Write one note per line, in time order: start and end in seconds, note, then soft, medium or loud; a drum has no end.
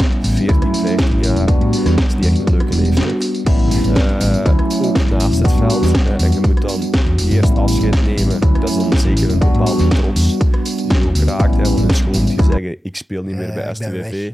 0.00 0.44 G3 medium
0.00 0.44 B3 medium
0.00 0.44 C#4 medium
0.00 0.45 E4 medium
0.12 closed hi-hat soft
0.24 0.33 A1 loud
0.24 open hi-hat loud
0.24 tambourine medium
0.37 closed hi-hat soft
0.37 tambourine soft
0.48 0.58 D2 loud
0.48 1.43 F#3 medium
0.48 1.43 A3 medium
0.48 1.44 C#4 medium
0.48 1.44 E4 medium
0.48 kick loud
0.48 closed hi-hat loud
0.48 tambourine soft
0.62 cross-stick medium
0.62 closed hi-hat soft
0.74 open hi-hat loud
0.74 tambourine medium
0.87 closed hi-hat soft
0.87 tambourine soft
0.99 kick loud
0.99 snare loud
0.99 closed hi-hat medium
0.99 tambourine soft
1.11 1.29 A1 loud
1.11 closed hi-hat soft
1.23 open hi-hat loud
1.23 tambourine medium
1.36 1.53 E1 medium
1.36 closed hi-hat soft
1.36 tambourine soft
1.47 3.41 G3 medium
1.47 3.42 B3 medium
1.47 3.42 D4 medium
1.47 3.42 F#4 loud
1.47 kick loud
1.47 closed hi-hat loud
1.47 tambourine soft
1.61 1.69 A2 loud
1.61 closed hi-hat soft
1.73 open hi-hat loud
1.73 tambourine medium
1.86 1.94 E2 medium
1.86 cross-stick medium
1.86 snare soft
1.86 closed hi-hat soft
1.86 tambourine soft
1.98 kick loud
1.98 snare loud
1.98 closed hi-hat medium
1.98 tambourine soft
2.11 closed hi-hat soft
2.23 2.32 E2 loud
2.23 open hi-hat loud
2.23 tambourine medium
2.36 closed hi-hat soft
2.36 tambourine soft
2.47 kick loud
2.47 closed hi-hat loud
2.47 tambourine soft
2.60 cross-stick medium
2.60 closed hi-hat soft
2.72 2.97 E1 medium
2.72 open hi-hat loud
2.72 tambourine medium
2.85 closed hi-hat soft
2.85 tambourine soft
2.97 snare loud
2.97 closed hi-hat loud
2.97 tambourine soft
3.10 closed hi-hat soft
3.22 open hi-hat loud
3.22 tambourine medium
3.35 closed hi-hat soft
3.35 tambourine soft
3.46 3.78 A1 loud
3.46 4.41 G3 medium
3.46 4.41 B3 medium
3.46 4.41 C#4 medium
3.46 4.41 E4 medium
3.46 kick loud
3.46 closed hi-hat medium
3.46 crash medium
3.46 tambourine soft
3.59 closed hi-hat soft
3.71 open hi-hat loud
3.71 tambourine medium
3.84 3.93 A1 medium
3.84 closed hi-hat soft
3.84 tambourine medium
3.84 tambourine soft
3.95 kick loud
3.95 snare loud
3.95 closed hi-hat loud
3.95 tambourine soft
4.09 closed hi-hat soft
4.20 4.30 A1 medium
4.20 open hi-hat loud
4.20 tambourine loud
4.20 tambourine medium
4.34 closed hi-hat soft
4.34 tambourine soft
4.34 tambourine medium
4.45 4.55 D2 loud
4.45 5.40 F#3 medium
4.45 5.40 A3 medium
4.45 5.40 C#4 medium
4.45 5.41 E4 medium
4.45 kick loud
4.45 closed hi-hat medium
4.45 tambourine soft
4.59 cross-stick medium
4.59 closed hi-hat soft
4.70 open hi-hat loud
4.70 tambourine medium
4.83 closed hi-hat soft
4.83 tambourine medium
4.83 tambourine soft
4.95 kick loud
4.95 snare loud
4.95 closed hi-hat loud
4.95 tambourine soft
5.08 5.25 A1 loud
5.08 closed hi-hat soft
5.20 open hi-hat loud
5.20 tambourine medium
5.33 5.50 E1 medium
5.33 closed hi-hat soft
5.33 tambourine medium
5.33 tambourine soft
5.44 7.38 G3 medium
5.44 7.38 B3 medium
5.44 7.39 D4 medium
5.44 7.39 F#4 loud
5.44 kick loud
5.44 closed hi-hat medium
5.44 tambourine soft
5.58 5.66 A2 loud
5.58 closed hi-hat soft
5.70 open hi-hat loud
5.70 tambourine medium
5.83 5.91 E2 medium
5.83 snare soft
5.83 closed hi-hat soft
5.83 tambourine soft
5.83 tambourine medium
5.94 kick loud
5.94 snare loud
5.94 closed hi-hat medium
5.94 tambourine soft
6.07 closed hi-hat soft
6.19 6.28 E2 loud
6.19 open hi-hat loud
6.19 tambourine medium
6.32 closed hi-hat soft
6.32 tambourine medium
6.32 tambourine soft
6.44 kick loud
6.44 closed hi-hat medium
6.44 tambourine soft
6.57 cross-stick medium
6.57 closed hi-hat soft
6.68 open hi-hat loud
6.68 tambourine medium
6.82 closed hi-hat soft
6.82 tambourine medium
6.82 tambourine soft
6.93 kick loud
6.93 snare loud
6.93 closed hi-hat medium
6.93 tambourine soft
7.06 7.15 E2 loud
7.06 closed hi-hat soft
7.18 7.27 E1 loud
7.18 open hi-hat loud
7.18 tambourine medium
7.31 7.40 G2 loud
7.31 closed hi-hat soft
7.31 tambourine medium
7.31 tambourine soft
7.42 7.75 A1 loud
7.42 8.37 G3 medium
7.42 8.37 B3 medium
7.42 8.38 C#4 medium
7.42 8.38 E4 medium
7.42 kick loud
7.42 closed hi-hat medium
7.42 tambourine soft
7.56 closed hi-hat soft
7.68 open hi-hat loud
7.68 tambourine loud
7.68 tambourine medium
7.81 7.89 A1 medium
7.81 closed hi-hat soft
7.81 tambourine medium
7.81 tambourine soft
7.93 kick loud
7.93 snare loud
7.93 closed hi-hat medium
7.93 tambourine soft
8.06 closed hi-hat soft
8.18 8.27 A1 medium
8.18 open hi-hat loud
8.18 tambourine medium
8.18 tambourine loud
8.30 closed hi-hat soft
8.30 tambourine soft
8.30 tambourine medium
8.42 8.52 D2 loud
8.42 9.36 F#3 medium
8.42 9.37 A3 medium
8.42 9.37 C#4 medium
8.42 9.37 E4 medium
8.42 kick loud
8.42 closed hi-hat medium
8.42 tambourine soft
8.55 cross-stick medium
8.55 closed hi-hat soft
8.67 open hi-hat loud
8.67 tambourine loud
8.67 tambourine medium
8.80 closed hi-hat soft
8.80 tambourine medium
8.80 tambourine soft
8.92 kick loud
8.92 snare loud
8.92 closed hi-hat medium
8.92 tambourine soft
9.05 9.22 A1 loud
9.05 closed hi-hat soft
9.17 open hi-hat loud
9.17 tambourine medium
9.30 9.47 E1 medium
9.30 closed hi-hat soft
9.30 tambourine soft
9.30 tambourine medium
9.41 11.35 G3 medium
9.41 11.35 B3 medium
9.41 11.35 D4 medium
9.41 11.36 F#4 loud
9.41 kick loud
9.41 closed hi-hat medium
9.41 tambourine soft
9.54 9.63 A2 loud
9.54 closed hi-hat soft
9.66 open hi-hat loud
9.66 tambourine medium
9.78 9.88 E2 medium
9.78 snare soft
9.78 closed hi-hat soft
9.78 tambourine medium
9.78 tambourine soft
9.91 kick loud
9.91 snare loud
9.91 closed hi-hat medium
9.91 tambourine soft
10.04 closed hi-hat soft
10.16 10.25 E2 medium
10.16 open hi-hat loud
10.16 tambourine loud
10.16 tambourine medium
10.29 closed hi-hat soft
10.29 tambourine medium
10.29 tambourine soft
10.41 kick loud
10.41 closed hi-hat medium
10.41 tambourine soft
10.54 cross-stick medium
10.54 closed hi-hat soft
10.65 open hi-hat loud
10.65 tambourine medium
10.78 closed hi-hat soft
10.78 tambourine medium
10.78 tambourine soft
10.90 kick loud
10.90 snare loud
10.90 closed hi-hat medium
10.90 tambourine soft
11.03 11.12 E1 loud
11.03 closed hi-hat soft
11.15 11.24 D2 medium
11.15 open hi-hat loud
11.15 tambourine medium
11.28 closed hi-hat soft
11.28 tambourine medium
11.28 tambourine soft
11.39 11.72 A1 loud
11.39 12.34 G3 medium
11.39 12.34 B3 medium
11.39 12.34 C#4 medium
11.39 12.35 E4 medium
11.39 kick loud
11.39 closed hi-hat medium
11.39 tambourine soft
11.53 closed hi-hat soft
11.65 open hi-hat loud
11.65 tambourine medium
11.77 11.86 A1 medium
11.77 closed hi-hat soft
11.77 tambourine soft
11.89 kick loud
11.89 snare loud
11.89 closed hi-hat medium
11.89 tambourine soft
12.02 closed hi-hat soft
12.14 12.23 A1 medium
12.14 open hi-hat loud
12.14 tambourine loud
12.14 tambourine medium
12.27 closed hi-hat soft
12.27 tambourine medium
12.27 tambourine soft
12.38 12.48 D2 medium
12.38 12.58 F#3 medium
12.38 12.58 A3 medium
12.38 12.58 C#4 medium
12.38 12.58 E4 medium
12.38 kick loud
12.38 closed hi-hat medium
12.38 tambourine soft
12.52 cross-stick medium
12.52 closed hi-hat soft